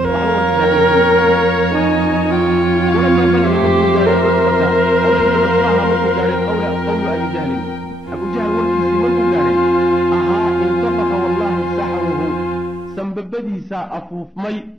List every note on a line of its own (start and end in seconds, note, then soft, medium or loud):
0.04 7.70 F2 soft
0.04 1.73 A#4 medium
0.04 2.28 C#5 soft
0.04 0.63 F5 soft
0.61 1.19 G5 soft
1.18 1.74 F5 soft
1.74 2.32 D#4 soft
1.74 2.32 G#5 soft
2.30 3.45 F4 soft
2.30 3.48 C#5 soft
2.30 2.90 G5 soft
2.88 3.46 F5 soft
3.45 4.07 G4 medium
3.45 6.28 C5 soft
3.45 4.70 E5 soft
4.06 7.17 A#4 medium
4.73 5.47 E5 soft
5.45 6.26 F5 soft
6.27 7.75 A#4 soft
6.27 7.72 G5 soft
8.07 12.46 F2 soft
8.07 12.49 F4 soft
8.07 12.48 G#5 soft
8.13 12.52 C5 soft